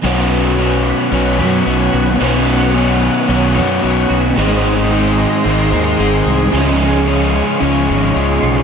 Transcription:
<<
  \new Staff \with { instrumentName = "String machine" } { \time 4/4 \key b \lydian \tempo 4 = 111 << { <cis'' fis'' cis'''>1~ | <cis'' fis'' cis'''>1 | <bis' dis'' bis''>1 | <cis'' eis'' cis'''>1 | } \\ { b'1~ | b'1 | gis'1~ | gis'1 | } >> }
  \new Staff \with { instrumentName = "Overdriven electric guitar" } { \time 4/4 \key b \lydian <b cis' fis' cis''>4 <b cis' fis' cis''>4 <b cis' fis' cis''>8 <cis' fis' cis''>8 <b cis' fis' cis''>4 | <b cis' fis' cis''>4 <b cis' fis' cis''>4 <b cis' fis' cis''>8 <cis' fis' cis''>8 <b cis' fis' cis''>4 | <gis dis' gis' bis'>4 <gis dis' gis' bis'>4 <gis dis' gis' bis'>8 <dis' gis' bis'>8 <gis dis' gis' bis'>4 | <cis eis gis cis' eis' cis''>4 <gis cis' eis' cis''>4 <cis eis gis cis' eis' cis''>8 <gis cis' eis' cis''>8 <gis cis' eis' cis''>4 | }
  \new Staff \with { instrumentName = "Clean electric guitar" } { \time 4/4 \key b \lydian b8 b8 cis'8 b8 cis'8 b8 b8 fis'8 | b8 b8 cis'8 b8 cis'8 b8 b8 fis'8 | dis8 gis8 bis8 gis8 bis8 dis8 gis8 gis'8 | gis8 gis8 cis'8 gis8 cis'8 gis8 gis8 eis'8 | }
  \new Staff \with { instrumentName = "Overdriven electric guitar" } { \clef bass \time 4/4 \key b \lydian <b, fis b cis'>1 | <b, fis b cis'>1 | <gis, dis gis bis dis'>1 | <cis eis gis cis'>1 | }
  \new Staff \with { instrumentName = "Overdriven electric guitar" } { \clef bass \time 4/4 \key b \lydian <b, fis b cis' fis'>2 <b, fis b cis' fis'>2 | <b, fis b cis' fis'>2 <b, fis b cis' fis'>2 | <gis, dis gis bis dis'>2 <gis, dis gis bis dis'>2 | <cis eis gis cis'>2 <cis eis gis cis'>2 | }
  \new Staff \with { instrumentName = "Fingered electric bass" } { \clef bass \time 4/4 \key b \lydian b,,2 b,,8 fis,8 b,,8 b,,8 | b,,2 b,,8 fis,8 b,,8 b,,8 | gis,,2 gis,,8 dis,8 gis,,8 bis,,8 | cis,2 cis,8 gis,,8 cis,8 b,,8 | }
>>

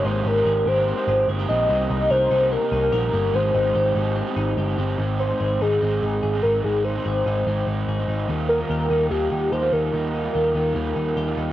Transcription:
<<
  \new Staff \with { instrumentName = "Soft synth lead" } { \time 4/4 \key aes \major \tempo 4 = 146 c''8 bes'4 c''4. r8 ees''8~ | ees''4 c''4 bes'2 | c''2 r2 | r8 c''4 aes'4 aes'8 aes'8 bes'8 |
aes'8 c''2 r4. | r8 bes'4. g'8 g'8 c''8 bes'8~ | bes'2.~ bes'8 r8 | }
  \new Staff \with { instrumentName = "Clean electric guitar" } { \time 4/4 \key aes \major <aes c' g' bes'>8 g'8 aes'16 bes'16 g'8 c'8 f'16 g'16 aes'16 bes'16 c'8 | c8 ees'8 bes'8 ees'8 bes8 ees'8 bes'8 bes8 | aes8 ees'8 g'8 ees'8 c'8 ees'8 g'8 c'8 | aes,8 ees'8 aes'8 ees'8 c'8 ees'8 aes'8 ees'8 |
aes,8 ees'8 aes'8 ees'8 c'8 ees'8 aes'8 ees'8 | ees8 ees'8 g'8 ees'8 bes8 ees'8 g'8 ees'8 | ees8 ees'8 g'8 ees'8 bes8 ees'8 g'8 ees'8 | }
  \new Staff \with { instrumentName = "Overdriven electric guitar" } { \time 4/4 \key aes \major <aes bes ees' g' c''>8. <ees' g' c''>8. <bes ees' g' c''>8. <ees' g' c''>8. <bes ees' g' c''>8 <bes ees' g' c''>8 | <c g bes ees' g'>8. <bes ees' g'>8. <g bes ees' g'>8. <bes ees' g'>8. <g bes ees' g'>8 <g bes ees' g'>8 | <aes c' ees' g'>8. <c' ees' g'>8. <aes c' ees' g'>8. <c' ees' g'>8. <aes c' ees' g'>8 <aes c' ees' g'>8 | <aes, ees aes c' ees'>8. <aes c' ees'>8. <ees aes c' ees'>8 <aes, ees aes c' ees'>4~ <aes, ees aes c' ees'>16 <aes c' ees'>8. |
<aes, ees aes c' ees'>8. <aes c' ees'>8. <ees aes c' ees'>8 <aes, ees aes c' ees'>4~ <aes, ees aes c' ees'>16 <aes c' ees'>8. | <ees g bes f'>8. <g bes f'>8. <ees g bes f'>8 <ees g bes f'>4~ <ees g bes f'>16 <g bes f'>8. | <ees g bes f'>8. <g bes f'>8. <ees g bes f'>8 <ees g bes f'>4~ <ees g bes f'>16 <g bes f'>8. | }
  \new Staff \with { instrumentName = "Picked electric bass" } { \clef bass \time 4/4 \key aes \major aes,,8 aes,,8 aes,,8 aes,,8. r16 aes,,8 g,,8 bes,,8 | c,8 c,8 c,8 c,8. r16 c,8 bes,,8 g,,8 | aes,,8 aes,,8 aes,,8 aes,,8. r16 aes,,8 g,,8 g,,8 | aes,,4 aes,,8 aes,,8 aes,,8 aes,,8 aes,,8 aes,,8 |
aes,,4 aes,,8 aes,,8 aes,,8 aes,,8 aes,,8 aes,,8 | ees,4 ees,8 ees,8 ees,8 ees,8 ees,8 ees,8 | ees,4 ees,8 ees,8 ees,8 ees,8 ees,8 ees,8 | }
>>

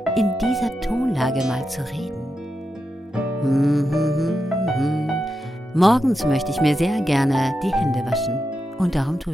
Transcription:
<<
  \new Staff \with { instrumentName = "Upright piano" } { \time 4/4 \key fis \phrygian \tempo 4 = 78 e''8 fis''4 e''2 r8 | d''4 d''8. e''16 fis''8 fis''4 r8 | d''8 fis''4 a''8 g''8 e''4 r8 | }
  \new Staff \with { instrumentName = "Steel-string acoustic guitar" } { \time 4/4 \key fis \phrygian << { fis'8 b8 e'8 a16 b16 ais'8 ais8 e'8 ais8 | <fis a d' a'>8 a8 d'8 a8 fis'2 | fis'8 b8 d'8 b8 g'8 cis'8 e'8 cis'8 | } \\ { fis,2 fis,2 | b,2 a,4 b,8 a,8 | g,2 a,2 | } >> }
>>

